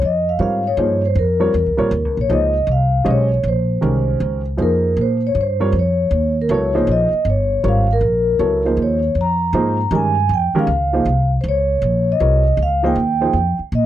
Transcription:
0.02 F2 D#5
0.29 F5
0.39 G#2 G3 C4 F4 A#4 C#5 F5
0.67 C#5
0.77 G2 F3 A#3 D#4 G#4 C5
1.05 C5
1.15 F2 A#4
1.40 G3 C4 F4 A#4 C#5
1.54 E2
1.66 C#2
1.77 A#1 G3 C4 F4 A#4 C#5
1.91 D#2
2.05 C#2
2.17 A#1 C#5
2.29 C#2 F3 A#3 D#4 G#4 C5 D#5
2.67 C2
2.72 F5
3.04 B1 G#3 C#4 G4 C5 D#5
3.11 C#5
3.43 A#1
3.48 C5
3.81 C2 D#3 G#3 C#4 G4 A#4
4.20 C#2
4.57 F2 F3 A#3 D#4 G#4 C5
4.62 A#4
4.97 A#2
5.01 C5
5.27 C#5
5.35 G2
5.41 C5
5.60 G3 C4 F4 A#4 C#5
5.72 F2
5.79 C#5
6.11 D#2
6.42 A#4
6.49 C#2 F#3 B3 E4 A4 C#5
6.54 C#5
6.74 F3 A#3 D#4 G#4 C5
6.87 A#1
6.92 D#5
7.12 muted upright bass stroke
7.25 G1
7.30 C#5
7.64 G#1 G3 C4 F4 A#4 C#5
7.68 F5
7.93 A#4
8.01 A#1
8.39 C#2 F#3 B3 E4 A4 C#5
8.65 F3 A#3 D#4 G#4 C5
8.77 D#2
8.82 C#5
9.15 F2
9.21 A#5
9.53 G#2 F3 A#3 D#4 G#4 C5
9.91 G2 D#3 G#3 C#4 G4 A#4
9.95 G#5
10.29 F2
10.34 G5
10.54 D#3 G#3 C#4 G4 A#4, muted upright bass stroke
10.59 F5
10.67 C#2
10.93 F3 A#3 D#4 G#4 C5
11.05 C2
11.41 C#2 C5
11.48 C#5
11.82 A#1
12.12 D#5
12.20 C2 G3 C4 F4 A#4 C#5
12.57 C#2
12.63 F5
12.83 F3 A#3 D#4 G#4 C5 G5
12.96 D#2
13.21 F3 A#3 D#4 G#4 C5
13.33 F2
13.59 muted upright bass stroke
13.72 A#2 D#5

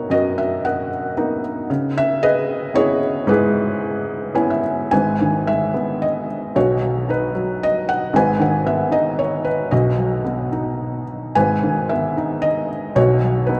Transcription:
Already playing: B2 A#3 B3 D#4 F#4 A#4 C#5 D#5 E5
0.10 F#2 F#4 A#4 D#5
0.38 E5
0.65 A#4 D#5 F#5
1.17 A#3 B3 D#4
1.70 C#3
1.98 E5
2.23 G#4 B4 D#5
2.74 B3 C#4 E4 G#4 C#5
3.27 G#2 E4 G#4 B4
4.35 B3 C#4 E4 G#5
4.50 E5
4.91 G#1 G#2 B4 G#5
5.21 D#3
5.47 G#3 E5
5.74 B3
6.02 D#5
6.56 B1 B2 F#4 C#5
6.82 F#3
7.09 D#4 B4
7.35 F#3
7.63 D#5
7.89 F#5
8.13 G#1 G#2 B4 G#5
8.40 D#3 F#5
8.66 B3 E5
8.91 D#4 D#5
9.19 C#5
9.44 B4
9.71 B1 B2 F#4 D#5
9.98 F#3
10.25 B3
10.52 D#4
11.35 G#1 G#2 B4 G#5
11.63 D#3
11.89 B3 E5
12.17 D#4
12.42 D#5
12.95 B1 B2 F#4 C#5
13.23 F#3
13.46 B3 D#4 B4

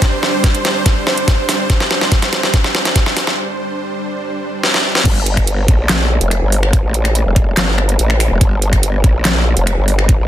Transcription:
Already playing: G3 D4 C5
0.02 kick, snare, closed hi-hat
0.23 snare
0.44 kick, snare, closed hi-hat
0.55 closed hi-hat
0.65 snare, closed hi-hat
0.86 kick, snare, closed hi-hat
1.07 snare
1.18 closed hi-hat
1.28 kick, snare, closed hi-hat
1.49 snare, open hi-hat
1.70 kick, snare, closed hi-hat
1.80 snare
1.91 snare
2.01 snare
2.12 kick, snare, closed hi-hat
2.22 snare, closed hi-hat
2.33 snare, closed hi-hat
2.43 snare
2.54 kick, snare, closed hi-hat
2.64 snare
2.75 snare
2.85 snare, closed hi-hat
2.96 kick, snare, closed hi-hat
3.06 snare
3.17 snare, open hi-hat
3.27 snare
4.63 snare
4.74 snare
4.95 snare
5.05 G1, kick, closed hi-hat, crash
5.26 closed hi-hat
5.37 finger snap, kick, closed hi-hat
5.47 closed hi-hat
5.68 A#1, kick, closed hi-hat
5.89 A#1, finger snap, snare, clap, closed hi-hat
6.21 F1, closed hi-hat
6.31 finger snap, closed hi-hat
6.42 G1
6.52 open hi-hat
6.63 finger snap
6.73 kick, closed hi-hat
6.84 A1
6.94 closed hi-hat
7.05 finger snap, closed hi-hat
7.15 closed hi-hat
7.26 F1
7.36 kick, closed hi-hat
7.57 G1, snare, clap, closed hi-hat
7.78 finger snap
7.89 closed hi-hat
7.99 A1, closed hi-hat
8.10 finger snap
8.20 finger snap, open hi-hat
8.31 F1
8.41 G1, kick, closed hi-hat
8.62 closed hi-hat
8.73 finger snap, kick, closed hi-hat
8.83 closed hi-hat
9.04 A#1, kick, closed hi-hat
9.25 A#1, finger snap, snare, clap, closed hi-hat
9.57 F1, closed hi-hat
9.67 finger snap, closed hi-hat
9.78 G1
9.88 open hi-hat
9.99 finger snap
10.09 kick, closed hi-hat
10.20 A1

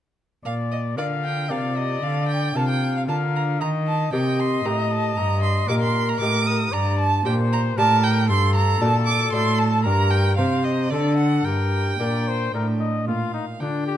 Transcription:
0.45 A#2 D5 F5
0.71 D#5
0.97 D3 A#3 F4 D5 F5
1.25 G5
1.49 C3 A#3 F4 D5 F5
1.78 D#5
2.03 D3 F5
2.29 G5
2.55 C3 A#3 F4 F5 A5
2.69 G5
2.97 F5
3.06 D3 A#3 F4 F5 A5
3.36 A#5
3.60 D#3 D#5 A#5
3.87 A5
4.12 C3 A#3 G4 D#5 G5
4.40 C6
4.65 A2 A#3 G4 D#5 A#5
4.91 A5
5.17 G2 A#5
5.43 C6
5.68 A#2 A#3 G4 A#4 D#5 D6
5.82 C6
6.09 A#5
6.21 A2 A#3 G4 D#5 D6
6.47 D#6
6.72 G2 D5 A#5
6.99 A5
7.24 A#2 A#3 G4 C5 D5 G5
7.53 A#5
7.77 A2 A#3 G4 A#4 D5 A5
8.03 G5
8.28 G2 A4 C6
8.56 A#5
8.81 A#2 A3 F#4 D5 A5
9.06 D6
9.33 A2 A3 F#4 D5 C6
9.59 A5
9.84 G2 G4 A#4 D5 A#5
10.11 G5
10.37 C3 G4 C5 F5
10.64 D#5
10.90 D3 D4 A4 D5
11.17 F#5
11.45 G2 A#4 G5
12.00 A#2 D4 A#4 D5
12.28 C5
12.54 A2 D4 A#4
12.80 D#5
13.07 A#2 F4 F5
13.34 D#4
13.60 D3 D4 F4 G5
13.86 G4

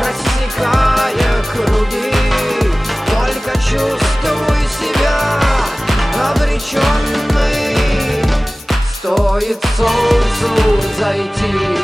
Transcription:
0.03 open hi-hat, shaker
0.15 closed hi-hat, shaker
0.27 kick, clap, closed hi-hat, ride, shaker
0.38 closed hi-hat
0.50 open hi-hat, shaker
0.62 closed hi-hat, shaker
0.73 kick, closed hi-hat, ride, shaker
0.85 closed hi-hat
0.97 open hi-hat, shaker
1.09 closed hi-hat, shaker
1.20 kick, clap, closed hi-hat, ride, shaker
1.32 closed hi-hat
1.44 open hi-hat, shaker
1.55 closed hi-hat, shaker
1.67 kick, closed hi-hat, ride, shaker
1.79 closed hi-hat
1.91 open hi-hat, shaker
2.02 closed hi-hat, shaker
2.14 kick, clap, closed hi-hat, ride, shaker
2.26 closed hi-hat
2.38 open hi-hat, shaker
2.49 closed hi-hat, shaker
2.61 kick, closed hi-hat, ride, shaker
2.73 closed hi-hat
2.84 open hi-hat, shaker
2.96 closed hi-hat, shaker
3.08 kick, clap, closed hi-hat, ride, shaker
3.20 closed hi-hat
3.31 open hi-hat, shaker
3.43 closed hi-hat, shaker
3.55 kick, closed hi-hat, ride, shaker
3.66 closed hi-hat
3.78 open hi-hat, shaker
3.90 closed hi-hat, shaker
4.02 kick, clap, closed hi-hat, ride, shaker
4.13 closed hi-hat
4.25 open hi-hat, shaker
4.37 closed hi-hat, shaker
4.48 kick, closed hi-hat, ride, shaker
4.60 closed hi-hat
4.72 open hi-hat, shaker
4.84 closed hi-hat, shaker
4.95 kick, clap, closed hi-hat, ride, shaker
5.07 closed hi-hat
5.19 open hi-hat, shaker
5.30 closed hi-hat, shaker
5.42 kick, closed hi-hat, ride, crash, shaker
5.54 closed hi-hat
5.66 open hi-hat, shaker
5.77 closed hi-hat, shaker
5.89 kick, clap, closed hi-hat, ride, shaker
6.01 closed hi-hat
6.13 open hi-hat, shaker
6.24 closed hi-hat, shaker
6.36 kick, closed hi-hat, ride, shaker
6.48 closed hi-hat
6.59 open hi-hat, shaker
6.71 closed hi-hat, shaker
6.83 kick, clap, closed hi-hat, ride, shaker
6.95 closed hi-hat
7.06 open hi-hat, shaker
7.18 closed hi-hat, shaker
7.30 kick, closed hi-hat, ride, shaker
7.41 closed hi-hat
7.53 open hi-hat, shaker
7.65 closed hi-hat, shaker
7.77 kick, clap, closed hi-hat, ride, shaker
7.88 closed hi-hat
8.00 open hi-hat, shaker
8.12 closed hi-hat, shaker
8.23 kick, closed hi-hat, ride, shaker
8.35 closed hi-hat
8.47 open hi-hat, shaker
8.59 closed hi-hat, shaker
8.70 kick, clap, closed hi-hat, ride, shaker
8.82 closed hi-hat
8.94 open hi-hat, shaker
9.05 closed hi-hat, shaker
9.17 kick, closed hi-hat, ride, shaker
9.29 closed hi-hat
9.41 open hi-hat, shaker
9.52 closed hi-hat, shaker
9.64 kick, clap, closed hi-hat, ride, shaker
9.76 closed hi-hat
9.87 open hi-hat, shaker
9.99 closed hi-hat, shaker
10.11 kick, closed hi-hat, ride, shaker
10.23 closed hi-hat
10.34 open hi-hat, shaker
10.46 closed hi-hat, shaker
10.58 kick, clap, closed hi-hat, ride, shaker
10.70 closed hi-hat
10.81 open hi-hat, shaker
10.93 closed hi-hat, shaker

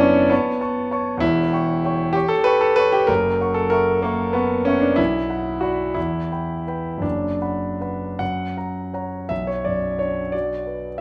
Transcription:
Already playing: F#1 F#2 B3 D4
0.00 C#4 C#5 A5 C#6
0.30 B3 C#5 A5 C#6
0.61 A5 C#6
0.91 C#5 A5 C#6
1.17 E1 E2 E4
1.53 G5 C#6
1.85 C#5 G5 C#6
2.13 G4 C#5 G5 C#6
2.28 A4
2.44 B4 G5 C#6
2.61 A4
2.76 B4 C#5 G5 C#6
2.92 G4
3.07 F#1 F#2 A#4
3.41 F#5 C#6
3.54 A4
3.70 A#4 E5 F#5 C#6
4.02 A#3 E5 F#5 C#6
4.33 B3 F#5 C#6
4.65 C#4 E5 F#5 C#6
4.80 D4
4.96 B1 E4
5.30 F#5 B5
5.61 F#4 D5 F#5 B5
5.94 E2 E4
6.32 G5 B5
6.67 B4 G5 B5
6.98 F#2 D4
7.03 F#1
7.42 F#5 B5
7.81 B4 F#5 B5
8.19 F#2 F#5
8.57 F#5 A#5
8.94 C#5 F#5 A#5
9.29 B1 E5
9.47 C#5
9.65 F#2 D5
9.99 D4 C#5
10.32 F#4 D5
10.67 B4

